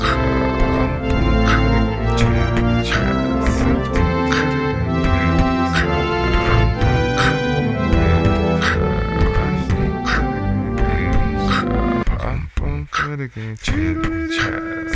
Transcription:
0.00 0.85 C2 medium
0.00 0.85 C3 medium
0.00 0.42 E4 medium
0.00 0.85 A4 medium
0.00 0.85 C5 medium
0.50 0.64 F4 medium
0.66 0.80 E4 medium
0.83 0.97 D4 soft
0.99 1.82 A1 medium
0.99 1.82 A2 medium
0.99 1.82 C4 medium
0.99 1.13 A4 medium
0.99 1.82 F5 medium
1.16 1.29 F4 medium
1.32 1.52 A4 medium
1.64 1.78 A#4 medium
1.80 1.94 A4 medium
1.96 2.80 A#1 medium
1.96 2.80 A#2 medium
1.96 2.80 A#3 medium
1.96 2.16 G4 medium
1.96 2.16 E5 medium
2.29 2.49 E4 medium
2.29 2.49 G5 medium
2.61 2.81 D4 medium
2.61 2.81 F5 medium
2.93 3.75 C2 medium
2.93 3.75 C3 medium
2.93 3.12 G3 medium
2.93 3.13 E4 loud
2.93 3.34 E5 medium
3.25 3.45 A3 medium
3.25 3.45 F4 medium
3.42 3.55 D5 medium
3.57 3.77 A#3 medium
3.57 3.77 G4 medium
3.57 3.71 E5 medium
3.73 3.87 D5 medium
3.89 4.02 F2 medium
3.89 4.02 F3 medium
3.89 4.71 C4 medium
3.89 4.71 A4 medium
3.89 4.71 C5 medium
4.05 4.18 E2 medium
4.05 4.18 E3 medium
4.20 4.34 D2 medium
4.20 4.34 D3 medium
4.36 4.50 C2 medium
4.36 4.50 C3 medium
4.52 4.66 D2 medium
4.52 4.66 D3 medium
4.69 4.82 E2 medium
4.69 4.82 E3 medium
4.84 4.98 E2 medium
4.84 4.98 E3 medium
4.84 5.67 C4 medium
4.84 5.66 G4 medium
4.84 5.67 E5 medium
5.00 5.14 C2 medium
5.00 5.14 C3 medium
5.16 5.36 E2 medium
5.16 5.36 E3 medium
5.48 5.62 F2 medium
5.48 5.62 F3 medium
5.64 5.78 E2 medium
5.64 5.78 E3 medium
5.80 6.00 D2 medium
5.80 6.00 D3 medium
5.80 6.63 F4 medium
5.80 6.63 A4 medium
5.80 6.63 F5 medium
6.12 6.32 B1 medium
6.12 6.32 B2 medium
6.44 6.64 A1 loud
6.44 6.64 A2 loud
6.75 6.95 B1 loud
6.75 6.95 B2 loud
6.75 6.89 D4 medium
6.75 7.58 B4 medium
6.75 7.58 G5 medium
6.92 7.06 E4 medium
7.08 7.28 C2 medium
7.08 7.28 C3 medium
7.08 7.22 D4 medium
7.24 7.38 C4 medium
7.39 7.60 D2 medium
7.39 7.60 D3 medium
7.39 7.54 B3 medium
7.56 7.70 A3 medium
7.72 8.56 E2 medium
7.72 8.56 E3 medium
7.72 8.56 G3 medium
7.72 7.86 C5 medium
7.72 8.56 E5 medium
7.89 8.02 B4 medium
8.04 8.18 A4 medium
8.20 8.34 G4 medium
8.37 8.51 A4 medium
8.53 8.67 B4 medium
8.70 8.84 D2 medium
8.70 8.84 D3 medium
8.70 8.90 F#3 medium
8.70 9.54 A4 medium
8.86 9.00 A1 medium
8.86 9.00 A2 medium
9.03 9.23 C2 medium
9.03 9.23 C3 medium
9.03 9.23 E3 medium
9.35 9.49 D2 medium
9.35 9.49 D3 medium
9.35 9.55 F#3 medium
9.51 9.65 C2 medium
9.51 9.65 C3 medium
9.67 9.87 B1 medium
9.67 9.87 B2 medium
9.67 9.81 G3 medium
9.67 10.50 G4 medium
9.83 9.97 A3 medium
9.99 10.19 A1 medium
9.99 10.19 A2 medium
9.99 10.13 B3 medium
10.15 10.29 C4 medium
10.31 10.51 G1 medium
10.31 10.51 G2 medium
10.31 10.45 D4 medium
10.47 10.61 C4 medium
10.63 10.83 A#1 medium
10.63 10.83 A#2 medium
10.63 10.77 A#3 medium
10.63 11.46 G4 medium
10.79 10.93 A3 medium
10.96 11.16 A1 medium
10.96 11.15 A2 medium
10.96 11.16 C4 medium
11.27 11.47 G1 medium
11.27 11.47 G2 medium
11.27 11.41 D4 medium
11.43 11.57 C4 medium
11.59 11.79 A1 medium
11.59 11.79 A2 medium
11.59 11.79 B3 medium
11.59 12.03 F4 medium
11.91 12.03 B1 medium
11.91 12.03 B2 medium
11.91 12.03 A3 medium

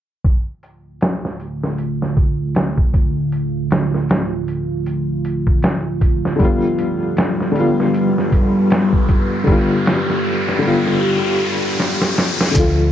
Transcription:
0.23 6.36 D3 medium
0.23 6.36 A3 medium
0.23 9.43 F4 medium
0.23 kick loud
0.23 closed hi-hat medium
0.63 closed hi-hat medium
1.01 snare loud
1.01 closed hi-hat medium
1.25 snare soft
1.40 closed hi-hat medium
1.63 snare soft
1.78 closed hi-hat medium
2.02 snare soft
2.17 kick medium
2.17 closed hi-hat medium
2.55 snare medium
2.55 closed hi-hat medium
2.78 kick medium
2.94 kick medium
2.94 closed hi-hat medium
3.32 closed hi-hat medium
3.71 snare medium
3.71 closed hi-hat medium
3.94 snare soft
4.09 snare loud
4.09 closed hi-hat medium
4.48 closed hi-hat medium
4.86 closed hi-hat medium
5.25 closed hi-hat medium
5.47 kick medium
5.63 snare loud
5.63 closed hi-hat medium
6.01 kick medium
6.01 closed hi-hat medium
6.25 snare soft
6.36 7.50 D3 medium
6.36 7.51 G3 medium
6.36 closed hi-hat medium
6.40 12.52 G3 medium
6.40 7.52 B3 medium
6.40 12.52 B4 medium
6.40 kick loud
6.40 riser medium
6.44 7.54 F4 medium
6.79 closed hi-hat medium
7.17 snare loud
7.17 closed hi-hat medium
7.40 snare soft
7.52 9.42 D3 medium
7.52 9.43 G3 medium
7.56 9.45 B3 medium
7.56 closed hi-hat medium
7.60 9.46 F4 medium
7.80 snare soft
7.94 closed hi-hat medium
8.18 snare soft
8.32 kick medium
8.32 closed hi-hat medium
8.70 snare loud
8.70 closed hi-hat medium
8.93 kick medium
9.08 kick medium
9.08 closed hi-hat medium
9.44 10.57 D3 medium
9.44 10.59 G3 medium
9.44 kick loud
9.44 closed hi-hat medium
9.49 10.60 B3 medium
9.49 10.61 F4 medium
9.49 12.53 G4 medium
9.86 snare medium
9.86 closed hi-hat medium
10.10 snare soft
10.25 closed hi-hat medium
10.49 snare soft
10.59 11.00 D3 medium
10.59 11.01 G3 medium
10.63 11.02 B3 medium
10.63 11.04 F4 medium
10.63 closed hi-hat medium
10.87 snare soft
11.80 snare medium
12.02 snare medium
12.18 snare medium
12.41 snare medium
12.51 12.92 D3 medium
12.51 12.92 F3 medium
12.51 kick loud
12.51 closed hi-hat medium
12.56 12.90 D2 medium
12.56 12.92 A3 medium
12.56 12.92 F4 medium

